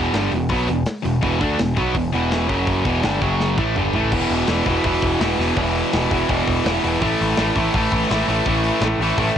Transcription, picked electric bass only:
0.00 0.12 E1 medium
0.13 0.30 G1 medium
0.32 0.48 E1 medium
0.49 0.66 B1 medium
0.67 0.84 E1 medium
1.05 1.21 E1 medium
1.22 1.39 E1 medium
1.41 1.57 D2 loud
1.58 1.75 E1 medium
1.77 1.94 B1 medium
1.94 2.11 E1 medium
2.14 2.47 E1 medium
2.49 2.83 F#1 medium
2.85 3.02 E1 medium
3.04 3.21 G1 medium
3.22 3.56 F#1 medium
3.58 3.75 A1 medium
3.77 3.93 G1 medium
3.94 4.11 A1 medium
4.12 4.24 E1 medium
4.30 4.43 E1 medium
4.48 4.60 E1 medium
4.66 4.78 E1 medium
4.84 4.97 E1 medium
5.02 5.15 E1 medium
5.21 5.33 E1 loud
5.38 5.51 E1 medium
5.57 5.82 E1 medium
5.94 6.06 E1 medium
6.11 6.23 E1 medium
6.29 6.41 E1 loud
6.48 6.60 E1 medium
6.66 6.78 E1 loud
6.85 6.96 E1 medium
7.01 7.13 A1 medium
7.21 7.33 A1 loud
7.39 7.50 A1 medium
7.56 7.68 A1 medium
7.75 7.86 A1 loud
7.92 8.04 A1 medium
8.11 8.22 A1 loud
8.28 8.40 A1 medium
8.46 8.70 A1 medium
8.81 8.93 A1 loud
8.98 9.11 A1 medium
9.17 9.30 A1 loud

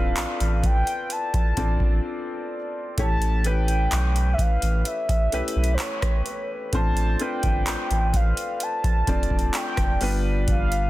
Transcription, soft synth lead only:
0.00 0.64 F5 medium
0.66 1.14 G5 loud
1.12 2.52 A5 loud
3.00 3.48 A5 loud
3.47 4.35 G5 loud
4.34 4.42 E5 medium
4.41 4.89 F5 loud
4.87 5.76 E5 loud
5.74 5.82 C5 medium
5.81 6.50 C#5 loud
6.75 7.23 A5 loud
7.22 8.18 G5 loud
8.16 8.64 F5 loud
8.63 9.55 A5 loud
9.56 10.22 G5 loud
10.50 10.89 F5 loud

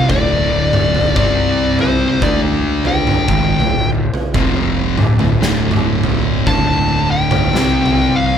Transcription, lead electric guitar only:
0.10 1.15 D5 medium
1.16 1.76 D5 medium
1.81 2.25 C5 medium
2.23 2.39 D5 medium
2.87 3.89 G5 medium
6.48 7.11 A5 loud
7.11 8.20 G5 loud
8.16 8.38 F5 medium

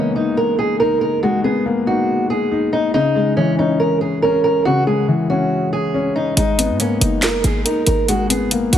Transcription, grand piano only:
0.00 0.59 G#3 loud
0.00 1.01 A#3 medium
0.00 0.80 B3 medium
0.16 0.78 D#4 medium
0.80 1.85 D#4 medium
1.23 2.30 G#3 loud
1.44 2.51 B3 medium
1.66 2.73 A#3 medium
1.87 2.50 D#4 medium
2.52 2.94 D#4 medium
2.94 4.01 C#3 medium
3.16 4.23 G#3 medium
3.37 4.44 E3 medium
3.58 4.21 C#4 medium
4.23 5.28 C#4 medium
4.65 5.73 C#3 medium
4.87 5.94 G#3 medium
5.08 6.15 E3 medium
5.30 5.93 C#4 medium
5.94 6.37 C#4 medium
6.37 7.44 G#3 medium
6.58 7.66 B3 medium
6.80 7.87 A#3 medium
7.02 7.64 D#4 medium
7.66 8.71 D#4 medium
8.09 8.77 G#3 loud
8.30 8.77 B3 medium
8.51 8.77 A#3 medium
8.73 8.77 D#4 medium

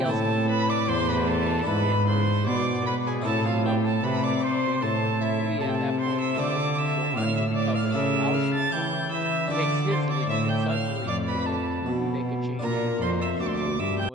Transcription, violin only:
0.00 0.11 G5 loud
0.09 0.49 A5 loud
0.50 0.71 B5 loud
0.70 0.90 D6 loud
0.89 1.10 C6 loud
1.09 1.29 B5 loud
1.28 1.68 A5 loud
1.68 2.07 B5 loud
2.08 2.46 C6 loud
2.47 2.85 D6 loud
2.86 2.94 B5 loud
3.06 3.14 G#5 medium
3.26 3.45 A5 loud
3.46 3.65 F5 medium
3.65 3.73 G5 loud
3.85 4.06 A5 loud
4.04 4.25 B5 loud
4.24 4.45 D6 loud
4.43 4.84 C6 loud
4.82 5.23 A5 loud
5.22 5.60 E5 loud
5.61 5.69 A5 medium
5.68 5.76 G5 medium
5.75 6.00 A5 loud
6.01 6.19 C6 loud
6.20 6.41 E6 loud
6.40 6.79 D6 loud
6.78 7.16 E6 loud
7.17 7.36 F6 loud
7.36 7.44 E6 medium
7.55 7.74 D6 loud
7.75 7.93 F6 loud
7.94 8.36 E6 loud
8.34 8.53 F6 loud
8.53 8.74 A6 loud
8.72 9.11 G6 loud
9.11 9.50 E6 loud
9.51 9.89 D6 loud
9.90 9.98 C6 loud
10.10 10.28 D6 loud
10.29 10.50 E6 loud
10.49 10.68 G6 medium
10.69 11.07 F6 loud
11.07 11.15 D6 loud
11.27 11.48 B5 loud
11.46 11.85 A5 medium
12.63 12.99 A#5 loud
13.02 13.09 C6 loud
13.22 13.29 E6 loud
13.40 13.49 D6 loud
13.48 13.56 C6 medium
13.55 13.81 D6 loud
13.80 13.98 E6 loud
13.99 14.09 G6 loud

